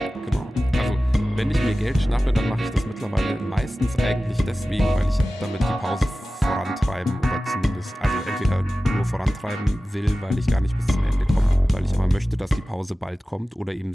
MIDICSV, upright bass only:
0, 0, Header, 1, 2, 480
1, 0, Start_track
1, 0, Key_signature, 6, "major"
1, 0, Tempo, 811908
1, 1154, Time_signature, 4, 2, 24, 8
1, 7515, End_track
2, 0, Start_track
2, 0, Title_t, "Upright bass"
2, 0, Program_c, 0, 32
2, 337, Note_on_c, 0, 35, 91
2, 428, Note_off_c, 0, 35, 0
2, 438, Note_on_c, 0, 35, 97
2, 657, Note_off_c, 0, 35, 0
2, 678, Note_on_c, 0, 32, 98
2, 1133, Note_off_c, 0, 32, 0
2, 1159, Note_on_c, 0, 30, 95
2, 1378, Note_off_c, 0, 30, 0
2, 2257, Note_on_c, 0, 35, 90
2, 2349, Note_off_c, 0, 35, 0
2, 2360, Note_on_c, 0, 34, 85
2, 2579, Note_off_c, 0, 34, 0
2, 2599, Note_on_c, 0, 30, 90
2, 2818, Note_off_c, 0, 30, 0
2, 2838, Note_on_c, 0, 29, 80
2, 3057, Note_off_c, 0, 29, 0
2, 5000, Note_on_c, 0, 30, 95
2, 5218, Note_off_c, 0, 30, 0
2, 5244, Note_on_c, 0, 34, 97
2, 5366, Note_off_c, 0, 34, 0
2, 6099, Note_on_c, 0, 35, 95
2, 6190, Note_off_c, 0, 35, 0
2, 6200, Note_on_c, 0, 34, 85
2, 6418, Note_off_c, 0, 34, 0
2, 6441, Note_on_c, 0, 30, 97
2, 6659, Note_off_c, 0, 30, 0
2, 6679, Note_on_c, 0, 29, 94
2, 6897, Note_off_c, 0, 29, 0
2, 6919, Note_on_c, 0, 30, 102
2, 7137, Note_off_c, 0, 30, 0
2, 7162, Note_on_c, 0, 34, 102
2, 7285, Note_off_c, 0, 34, 0
2, 7515, End_track
0, 0, End_of_file